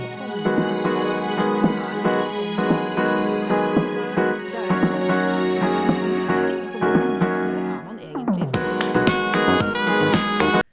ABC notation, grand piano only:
X:1
M:4/4
L:1/16
Q:1/4=113
K:G#m
V:1 name="Grand piano" clef=bass
z3 [D,F,G,B,F]3 [D,F,G,B,F]4 [D,F,G,B,G]4- [D,F,G,B,G] [D,F,G,B,F] | z3 [D,F,G,B,F]3 [D,F,G,B,F]4 [D,F,G,B,G]4- [D,F,G,B,G] [D,F,G,B,F] | z3 [F,,D,F,A,CF]3 [F,,D,F,A,CF]4 [F,,D,F,A,CG]4- [F,,D,F,A,CG] [F,,D,F,A,CF] | z3 [F,,D,F,A,CF]3 [F,,D,F,A,CF]4 z6 |
[D,F,G,B,F]3 [D,F,G,B,F]3 [D,F,G,B,F]4 [D,F,G,B,G]4- [D,F,G,B,G] [D,F,G,B,F] |]